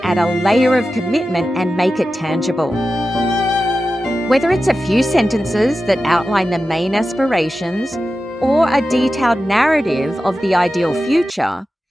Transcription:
<<
  \new Staff \with { instrumentName = "Violin" } { \time 3/4 \key ees \major \tempo 4 = 64 f''4. r4. | g''4. f''8 ees''4 | ees''4 d''4 ees''8 c''8~ | c''4 bes'4 ees''4 | }
  \new Staff \with { instrumentName = "Cello" } { \time 3/4 \key ees \major f'8 ees'8 f'8 ees'4. | d'8 g'8 f'8 d'8 ees'4 | f'2~ f'8 r8 | ees'4 g'4 bes'8 g'8 | }
  \new Staff \with { instrumentName = "Grand piano" } { \time 3/4 \key ees \major aes,8 <c' f' c''>4 <c' f' c''>4 <c' f' c''>8 | bes,,8 <bes f' d''>4 <bes f' d''>8 c,8 <g ees' c''>8 | bes,,8 <bes f' f''>4 <bes f' f''>4 <bes f' f''>8 | ees,8 <bes g' ees''>4 <bes g' ees''>4 <bes g' ees''>8 | }
>>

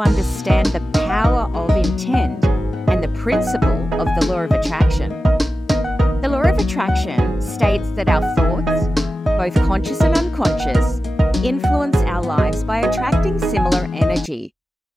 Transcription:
<<
  \new Staff \with { instrumentName = "Soft synth lead" } { \time 4/4 \key b \major \tempo 4 = 101 r8. dis''16 r8 dis''16 fis''16 dis''16 r8 dis''16 r8 fis''16 r16 | r8. dis''16 r8 dis''16 fis''16 e''16 r8 gis''16 r8 dis''16 r16 | r8. dis''16 r8 dis''16 fis''16 dis''16 r8 dis''16 r8 fis''16 r16 | r8. dis''16 r8 dis''16 fis''16 e''16 r16 dis''16 r8. dis''16 r16 |
r8. dis''16 r8 dis''16 fis''16 dis''16 r8 dis''16 r8 fis''16 r16 | r8. dis''16 r8 dis''16 fis''16 e''16 r8 gis''16 r8 dis''16 r16 | }
  \new Staff \with { instrumentName = "Nylon-string guitar" } { \time 4/4 \key b \major <b, dis'>8 ais8 dis'8 ais8 dis'8 gis16 ais16 fis8 dis'8 | <gis, dis'>8 b8 dis'8 b8 e8 b8 gis8 dis'8 | dis'8 ais8 dis'8 ais8 dis'8 ais8 fis8 dis'8 | <gis, dis'>8 b8 dis'8 b8 e8 b8 gis8 dis'8 |
dis'8 gis16 ais16 dis'8 ais8 dis'8 ais8 fis8 dis'8 | <gis, dis'>8 b8 dis'8 b8 e8 b8 gis8 dis'8 | }
  \new Staff \with { instrumentName = "Synth stab" } { \time 4/4 \key b \major <dis b ais'>8. <dis b ais'>16 r8 <dis b ais'>16 r16 <dis b ais'>16 r8 <dis b ais'>16 r4 | <fis b gis'>8. <fis b gis'>16 r8 <fis b gis'>16 r16 <e dis' gis'>8 <e dis' gis'>16 r4 r16 | <dis b ais'>8. <dis b ais'>16 r8 <dis b ais'>16 r16 <dis b ais'>16 r8 <dis b ais'>16 r4 | <fis b gis'>8. <fis b gis'>16 r8 <fis b gis'>16 r16 <e dis' gis'>8 <e dis' gis'>16 r4 r16 |
<dis b ais'>8. <dis b ais'>16 r8 <dis b ais'>16 r16 <dis b ais'>16 r8 <dis b ais'>16 r4 | <fis b gis'>8. <fis b gis'>16 r8 <fis b gis'>16 r16 <e dis' gis'>8 <e dis' gis'>16 r4 r16 | }
  \new Staff \with { instrumentName = "808-style bass" } { \clef bass \time 4/4 \key b \major b,,8 r16 ais,,8. gis,,8 ais,,8. b,,8 r16 cis,16 r16 | gis,,8 r16 gis,,8. fis,,8 e,,8. fis,,8 r16 gis,,16 r16 | b,,8 r16 ais,,8. gis,,8 ais,,8. b,,8 r16 cis,16 r16 | gis,,8 r16 gis,,8. fis,,8 e,,8. fis,,8 r16 gis,,16 r16 |
b,,8 r16 ais,,8. gis,,8 ais,,8. b,,8 r16 cis,16 r16 | gis,,8 r16 gis,,8. fis,,8 e,,8. fis,,8 r16 gis,,16 r16 | }
  \new DrumStaff \with { instrumentName = "Drums" } \drummode { \time 4/4 <cymc bd>8. bd16 <ss sn>8 <bd ss sn>8 bd8. bd16 sn4 | bd8. bd16 r4 bd4 <ss sn>8 bd16 sn16 | bd8. bd16 <ss sn>8 <bd ss sn>8 bd8. bd16 sn4 | bd8. bd16 r8 bd8 bd4 <ss sn>4 |
<hh bd>8 hh16 bd16 <hh ss sn>8 <hh bd ss sn>8 <hh bd>8 hh16 bd16 <hh sn>8 hh8 | <hh bd>8 hh16 bd16 hh8 hh8 <hh bd>8 hh8 <hh ss sn>8 <hh bd>16 sn16 | }
>>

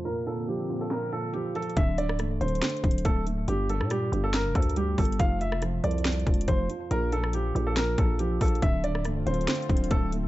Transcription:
<<
  \new Staff \with { instrumentName = "Grand piano" } { \time 4/4 \key d \minor \tempo 4 = 140 bes'8 a'8 g'8. a'16 bes'8 a'8 g'8 a'8 | e''8 d''8 r8 c''4. a'8 r8 | g'8 a'8 g'8. a'16 bes'8 a'8 g'8 a'8 | f''8 e''8 r8 d''4. c''8 r8 |
bes'8 a'8 g'8. a'16 bes'8 a'8 g'8 a'8 | e''8 d''8 r8 c''4. a'8 r8 | }
  \new Staff \with { instrumentName = "Analog synth pad" } { \time 4/4 \key d \minor <d bes c'>1 | r1 | r1 | r1 |
r1 | <d c' f'>1 | }
  \new Staff \with { instrumentName = "Felt piano" } { \clef bass \time 4/4 \key d \minor bes,8 bes,8 f8 bes,8 bes,8 bes,8 f8 f8 | d8 d8 a8 d8 d8 d8 a8 a8 | g,8 g,8 g8 g,8 g,8 g,8 g8 g8 | f,8 f,8 f8 f,8 f,8 f,8 f8 f8 |
bes,8 bes,8 f8 bes,8 bes,8 bes,8 f8 f8 | d8 d8 a8 d8 d8 d8 a8 a8 | }
  \new Staff \with { instrumentName = "808-style bass" } { \clef bass \time 4/4 \key d \minor r1 | d,,4 c,,8 d,,8 r8 d,,8 d,,4 | g,,8. bes,8. g,,8. f,,16 d,4 g,,8 | f,,4. c,4 e,,8 f,,8 r8 |
bes,,4. bes,,4 bes,,4 bes,,8 | d,,4 c,,8 d,,8 r8 d,,8 d,,4 | }
  \new DrumStaff \with { instrumentName = "Drums" } \drummode { \time 4/4 hh8 hh8 hh8 hh8 sn8 hh8 \tuplet 3/2 { hh16 r16 r16 hh16 hh16 hh16 } | <hh bd>8 hh16 ss16 \tuplet 3/2 { <hh ss>16 r16 r16 hh16 hh16 hh16 <hh sn>16 hh16 hh16 <hh bd>16 hh16 hh16 } <hh bd>8 hh8 | hh8 hh16 ss16 <hh ss>8 hh8 \tuplet 3/2 { <hh sn>16 r16 r16 <hh bd>16 hh16 hh16 hh16 r16 r16 <hh hho bd>16 hh16 hh16 } | <hh bd>8 hh16 ss16 \tuplet 3/2 { <hh ss>16 r16 r16 hh16 hh16 hh16 <hh sn>16 hh16 hh16 <hh bd>16 hh16 hh16 } <hh bd>8 hh8 |
hh8 hh16 ss16 hh8 hh8 <hh sn>8 <hh bd>8 \tuplet 3/2 { hh16 r16 r16 <hh hho bd>16 hh16 hh16 } | <hh bd>8 hh16 ss16 \tuplet 3/2 { <hh ss>16 r16 r16 hh16 hh16 hh16 <hh sn>16 hh16 hh16 <hh bd>16 hh16 hh16 } <hh bd>8 hh8 | }
>>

